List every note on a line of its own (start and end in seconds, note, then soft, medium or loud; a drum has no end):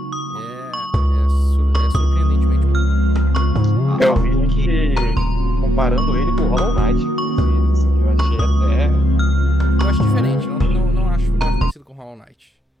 0.00 0.10 C#6 medium
0.12 0.70 D#6 medium
0.73 0.93 C#6 medium
0.94 1.91 C#2 loud
0.94 4.13 C#3 medium
0.94 4.13 F3 medium
0.94 4.13 G#3 medium
0.94 4.13 C4 medium
0.94 4.13 F4 medium
0.94 cajon bass loud
1.34 cajon slap soft
1.75 1.94 C#6 medium
1.75 cajon slap loud
1.95 3.52 C#2 loud
1.95 2.14 D#6 medium
1.95 cajon bass loud
2.15 cajon slap soft
2.35 cajon slap soft
2.55 cajon slap soft
2.75 3.32 F6 medium
2.95 cajon slap soft
3.16 cajon slap medium
3.35 4.12 C#6 medium
3.35 cajon slap loud
3.56 3.77 G#2 loud
3.56 cajon bass medium
3.76 3.95 C#3 loud
3.76 cajon slap soft
3.96 cajon slap soft
4.16 5.13 D#1 loud
4.16 7.35 D#3 medium
4.16 7.35 F#3 medium
4.16 7.35 A#3 medium
4.16 7.35 C#4 medium
4.16 7.35 F#4 medium
4.16 cajon bass loud
4.56 cajon slap soft
4.97 5.16 A#5 medium
4.97 cajon slap loud
5.17 5.99 D#1 loud
5.17 5.36 C6 medium
5.17 cajon bass loud
5.37 cajon slap soft
5.57 cajon slap soft
5.77 cajon slap soft
5.97 6.39 C#1 loud
5.97 6.54 C#6 medium
6.17 cajon slap soft
6.38 6.76 D#1 loud
6.38 cajon slap loud
6.57 7.14 D#6 medium
6.57 cajon slap loud
6.78 6.98 D#1 loud
6.78 cajon bass medium
7.18 7.37 C#6 medium
7.38 8.35 C#2 loud
7.38 10.57 C#3 medium
7.38 10.57 F3 medium
7.38 10.57 G#3 medium
7.38 10.57 C4 medium
7.38 10.57 F4 medium
7.38 cajon bass loud
7.78 cajon slap soft
8.19 8.38 C#6 medium
8.19 cajon slap loud
8.39 9.96 C#2 loud
8.39 8.58 D#6 medium
8.39 cajon bass medium
8.59 cajon slap soft
8.79 cajon slap soft
9.00 cajon slap soft
9.19 9.76 F6 medium
9.40 cajon slap soft
9.60 cajon slap medium
9.79 10.56 C#6 medium
9.79 cajon slap loud
10.00 10.21 G#2 loud
10.00 cajon bass medium
10.20 10.39 C#3 loud
10.20 cajon slap soft
10.40 cajon slap soft
10.60 11.57 D#1 loud
10.60 11.71 D#3 medium
10.60 11.71 F#3 medium
10.60 11.71 A#3 medium
10.60 11.71 C#4 medium
10.60 11.71 F#4 medium
10.60 cajon bass loud
11.00 cajon slap soft
11.41 11.60 A#5 medium
11.41 cajon slap loud
11.61 11.71 D#1 loud
11.61 11.71 C6 medium
11.61 cajon bass medium